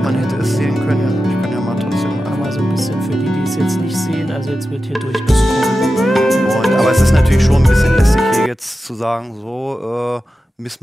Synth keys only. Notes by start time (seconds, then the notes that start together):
Already playing: A2 C4 E4 F#4
0.41 A2 C4 E4 F#4
0.88 A2 C4 E4
0.92 F#4
2.58 A2 C4 E4 F#4
3.11 A2 C4 E4 F#4
3.58 A2 C4 E4 F#4
5.28 B3 C4 G4
5.80 C4 G4 B4
6.27 C4 C5
6.31 G4
7.97 C4 G4 B4